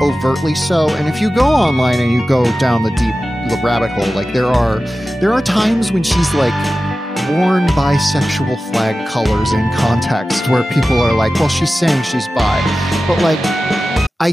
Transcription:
Already playing: picked electric bass F#1, pedal steel guitar C#3 F#3 A#3 F#4, clean electric guitar F#3, violin C6
0.09 clean electric guitar C#4, violin A#5
0.35 clean electric guitar F#4, closed hi-hat
0.62 clean electric guitar A#4
0.88 clean electric guitar F#4, violin F#5, snare, closed hi-hat
1.14 clean electric guitar A#3
1.39 picked electric bass F#1, clean electric guitar F#3, violin D#6, kick, closed hi-hat
1.64 clean electric guitar C#4, violin C#6
1.93 clean electric guitar F#4, closed hi-hat
2.19 clean electric guitar A#4
2.44 clean electric guitar F#4, violin A#5, snare, closed hi-hat
2.71 clean electric guitar A#3
2.95 picked electric bass B1, clean electric guitar B2, pedal steel guitar D3 A3 B3, violin A5, kick, closed hi-hat
3.22 clean electric guitar D4, violin F#5
3.49 clean electric guitar F#4, closed hi-hat
3.76 clean electric guitar B4
4.00 clean electric guitar F#4, violin E5, snare, closed hi-hat
4.29 clean electric guitar A3
4.53 picked electric bass B1, clean electric guitar B2, violin D5, kick, closed hi-hat
4.81 clean electric guitar D4
5.06 clean electric guitar F#4, closed hi-hat
5.33 clean electric guitar B4
5.59 clean electric guitar F#4, snare, closed hi-hat
5.86 clean electric guitar A3
6.11 picked electric bass G1, clean electric guitar G3, pedal steel guitar B3 G4 A4 D5, violin B5, kick, snare, crash
6.38 clean electric guitar D4, violin A5
6.64 clean electric guitar D4, snare, closed hi-hat
6.91 clean electric guitar B3
7.16 clean electric guitar A4, violin G5, snare, closed hi-hat
7.43 clean electric guitar D4
7.67 picked electric bass G1, clean electric guitar G3, violin B5, kick, snare, closed hi-hat
7.93 clean electric guitar D4, violin A5
8.21 clean electric guitar D4, snare, closed hi-hat
8.47 clean electric guitar B3
8.73 clean electric guitar A4, violin G5, snare, closed hi-hat
8.99 clean electric guitar D4
9.25 picked electric bass F1, clean electric guitar F3, pedal steel guitar C4 F4 F5, violin B5, kick, snare, closed hi-hat
9.52 clean electric guitar C4, violin A5
9.78 clean electric guitar C4, snare, closed hi-hat
10.04 clean electric guitar F4
10.30 clean electric guitar A4, violin F5, snare, closed hi-hat
10.57 clean electric guitar C4
10.82 picked electric bass F1, clean electric guitar F3, violin D6, kick, snare, closed hi-hat
11.09 clean electric guitar C4, violin C6
11.35 clean electric guitar C4, snare, closed hi-hat
11.61 clean electric guitar F4
11.88 clean electric guitar A4, violin A5, snare, closed hi-hat
12.14 clean electric guitar C4
12.39 picked electric bass F#1, clean electric guitar F#2, distorted electric guitar F#2 C#3, pedal steel guitar C#4 F#4 A#4 F#5, violin C6, kick, snare, crash
12.48 distorted electric guitar F#2 C#3
12.56 distorted electric guitar F#2 C#3
12.63 distorted electric guitar F#2 C#3, clean electric guitar C#3, violin A#5, snare
12.70 distorted electric guitar F#2 C#3
12.78 distorted electric guitar F#2 C#3
12.86 distorted electric guitar F#2 C#3
12.92 distorted electric guitar F#2 C#3, clean electric guitar A#3, snare, closed hi-hat
13.01 distorted electric guitar F#2 C#3
13.09 distorted electric guitar F#2 C#3
13.17 distorted electric guitar F#2 C#3, clean electric guitar C#4, snare
13.25 distorted electric guitar F#2 C#3
13.33 distorted electric guitar F#2 C#3
13.41 distorted electric guitar F#2 C#3, clean electric guitar F#4, violin F#5, snare, closed hi-hat
13.49 distorted electric guitar F#2 C#3
13.56 distorted electric guitar F#2 C#3
13.64 distorted electric guitar F#2 C#3
13.70 distorted electric guitar F#2 C#3, clean electric guitar A#3, snare
13.80 distorted electric guitar F#2 C#3
13.87 distorted electric guitar F#2 C#3
13.96 picked electric bass F#1, distorted electric guitar F#2 C#3, clean electric guitar F#2, violin D#6, kick, snare, closed hi-hat
14.04 distorted electric guitar F#2

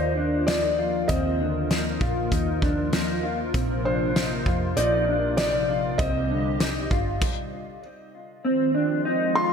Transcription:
Already playing: fingered electric bass D#2, analog synth pad F3 A#3 F4 A#4, clean electric guitar D#4, felt piano C5
0.17 clean electric guitar D4
0.47 clean electric guitar D#4, felt piano D5, snare, closed hi-hat
0.79 clean electric guitar F4
1.08 fingered electric bass D#2, clean electric guitar C4, felt piano D#5, kick, closed hi-hat
1.40 clean electric guitar D3
1.71 clean electric guitar D#4, snare, closed hi-hat
2.01 fingered electric bass A#1, clean electric guitar F4, kick
2.32 fingered electric bass D#2, clean electric guitar D#4, kick, closed hi-hat
2.62 clean electric guitar D4, kick
2.93 clean electric guitar D#4, snare, closed hi-hat
3.23 clean electric guitar F4
3.54 fingered electric bass A#1, analog synth pad C3, clean electric guitar C4, kick, closed hi-hat
3.84 clean electric guitar D4, felt piano C5
4.15 clean electric guitar D#4, snare, closed hi-hat
4.46 fingered electric bass F2, clean electric guitar F4, kick
4.77 fingered electric bass A#1, clean electric guitar D#4, felt piano D5, closed hi-hat
5.08 clean electric guitar D4
5.37 clean electric guitar D#4, felt piano D5, snare, closed hi-hat
5.69 clean electric guitar F4
5.98 fingered electric bass C2, analog synth pad G3 G4 D#5, clean electric guitar C4, felt piano D#5, kick, closed hi-hat
6.30 clean electric guitar D3
6.60 clean electric guitar D#4, snare, closed hi-hat
6.91 fingered electric bass G1, clean electric guitar F4, kick
7.22 kick, crash
8.45 analog synth pad D#3 F3 G#3 C4 F4, clean electric guitar C4
8.74 clean electric guitar D4
9.05 clean electric guitar D#4
9.35 clean electric guitar F4, felt piano C6

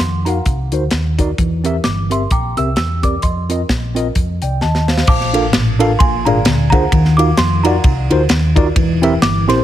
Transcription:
Already playing: tine electric piano D#3, celesta F5 F#5 C6
0.00 fingered electric bass F2, closed hi-hat
0.25 tine electric piano D#4 F#4 A#4 F5, celesta F5 F#5 A#5, closed hi-hat
0.46 fingered electric bass C2, kick, closed hi-hat
0.72 fingered electric bass D2, tine electric piano D#4 F#4 A#4 C5, closed hi-hat
0.91 fingered electric bass D#2, snare, closed hi-hat
1.18 tine electric piano D#4 F#4 A#4 D5, kick, closed hi-hat
1.38 fingered electric bass E2, tine electric piano E3, kick, closed hi-hat
1.64 tine electric piano C4 G4 A#4 E5, closed hi-hat
1.84 fingered electric bass G1, celesta D6, snare, closed hi-hat
2.10 tine electric piano C4 G4 A#4 E5, celesta C6, closed hi-hat
2.31 fingered electric bass A#1, celesta G5 A#5 D6, kick, closed hi-hat
2.57 fingered electric bass C2, tine electric piano C4 G4 A#4 E5, celesta E6, closed hi-hat
2.76 fingered electric bass E2, celesta E6, snare, closed hi-hat
3.03 tine electric piano C4 G4 A#4 D5, celesta D6, kick, closed hi-hat
3.22 fingered electric bass F2, celesta D#5 C6, kick, closed hi-hat
3.49 tine electric piano C4 F4 A#4 D#5, closed hi-hat
3.69 fingered electric bass A#1, kick, snare, closed hi-hat
3.95 tine electric piano C4 F4 A#4 D#5, closed hi-hat
4.15 fingered electric bass F2, kick, closed hi-hat
4.42 fingered electric bass C2, tine electric piano D5 G5, closed hi-hat
4.61 fingered electric bass D#2, tine electric piano D#5 A5, snare
4.75 snare
4.88 tine electric piano C5 F5, snare
4.98 snare
5.07 fingered electric bass A#1, tine electric piano A#2, celesta F5 A5 D6, kick, crash
5.21 snare
5.33 tine electric piano D4 F4 A4 A#4 F5, ride bell
5.53 fingered electric bass A1, snare, ride bell
5.79 tine electric piano D4 F4 A4 A#4 F5, ride bell
5.99 fingered electric bass A#1, tine electric piano A#2, celesta F5 G#5 C6, kick, ride bell
6.25 fingered electric bass G#1, tine electric piano D4 F4 G#4 A#4 F5, celesta D5 F5 A#5, ride bell
6.45 fingered electric bass D2, snare, ride bell
6.70 tine electric piano D4 F4 G#4 A#4, celesta F5 F#5 A#5, kick, ride bell
6.74 tine electric piano C5
6.92 fingered electric bass D#2, tine electric piano D#3, kick, ride bell
7.05 snare
7.17 tine electric piano D#4 F4 F#4 A#4 F5, celesta D6, ride bell
7.37 fingered electric bass F2, celesta C6, snare, ride bell
7.63 tine electric piano D#4 F4 F#4 A#4 D5, celesta F5 F#5 A#5, ride bell
7.84 fingered electric bass C2, kick, ride bell
8.10 fingered electric bass D2, tine electric piano D#4 F4 F#4 A#4 C5, ride bell
8.29 fingered electric bass D#2, snare, ride bell
8.56 tine electric piano D#4 F4 F#4 A#4 D5, kick, ride bell
8.76 fingered electric bass E1, tine electric piano E3, kick, ride bell
9.02 tine electric piano C4 E4 G4 A#4 E5, ride bell
9.22 fingered electric bass G1, celesta D6, snare, ride bell
9.48 fingered electric bass A#1, tine electric piano C4 E4 G4 A#4 C5, celesta C6, snare, ride bell

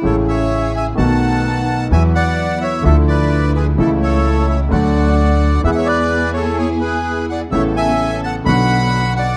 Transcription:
0.02 grand piano A1 A2 C#3 G#3 A3 E4, upright bass A1, string section C#4 G#4
0.06 bandoneon A4 C#5
0.28 bandoneon C#5 E5
0.75 bandoneon E5 G#5
0.95 grand piano B1 B2 D#3 A3 B3 F#4, upright bass B1, string section A3 B3 D#4, bandoneon F#5 A5
1.91 upright bass E2, grand piano E2 E3 F#3 B3 F#4, string section F#3 B3 E4, bandoneon E5 G#5
2.15 bandoneon D5 F#5
2.61 bandoneon C#5 E5
2.82 grand piano D2 D3 F3 A3 E4, upright bass D2, string section F3 D4, bandoneon E5
2.86 string section E4, bandoneon A4
3.08 bandoneon B4 D5
3.54 bandoneon G#4 B4
3.76 grand piano C#2 C#3 E3 A3 E4, upright bass C#2, string section A3 C#4 E4, bandoneon A4
3.81 bandoneon E4
4.02 bandoneon A4 C#5
4.48 bandoneon C#5 E5
4.71 grand piano D2 D3 F#3 A3 F#4, upright bass D2, string section A3 D4 F#4, bandoneon D5 F#5
5.63 upright bass E2, grand piano E2 E3 G#3 B3, string section B3 E4 G#4, bandoneon E5
5.67 grand piano G#4, bandoneon B4
5.72 bandoneon E5 F#5
5.78 bandoneon C#5
5.86 bandoneon B4 D5
6.34 bandoneon A4 C#5
6.58 bandoneon G#4 C#5
6.81 bandoneon G#4 B4
7.30 bandoneon D5 F#5
7.50 upright bass A1, grand piano A1 A2 C#3 A3 B3, string section B3 C#4 A4, bandoneon C#5 E5
7.55 grand piano E4
7.76 bandoneon E5 G#5
8.24 bandoneon F#5 A5
8.44 grand piano B1 B2 D3 F#3 B3 F#4, upright bass B1, string section B3 D4 F#4, bandoneon F#5 B5
9.16 bandoneon D5 F#5

